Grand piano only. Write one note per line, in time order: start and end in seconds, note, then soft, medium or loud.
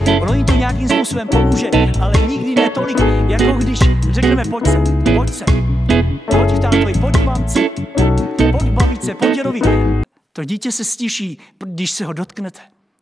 0.00 1.27 A3 medium
0.00 1.27 C#4 medium
0.00 1.29 E4 medium
0.00 1.33 G#4 medium
1.28 2.93 C#4 medium
1.28 2.94 D#4 medium
1.33 2.95 F#4 medium
1.33 2.13 A4 medium
2.15 2.54 A4 medium
2.57 2.77 C#5 medium
2.78 3.17 B4 medium
2.95 4.59 B3 medium
2.95 4.61 D#4 medium
2.99 4.62 F#4 medium
2.99 4.63 G#4 medium
4.61 6.26 B3 medium
4.61 6.27 D#4 medium
4.65 6.28 E4 medium
4.65 6.29 G#4 medium
6.28 7.92 A3 medium
6.28 7.93 C#4 medium
6.32 7.94 E4 medium
6.32 7.95 G#4 medium
7.95 9.59 C#4 medium
7.95 9.60 D#4 medium
7.99 9.61 F#4 medium
7.99 9.62 A4 medium
9.61 10.04 B3 medium
9.61 10.04 D#4 medium
9.61 10.04 F#4 medium
9.67 10.04 G#4 medium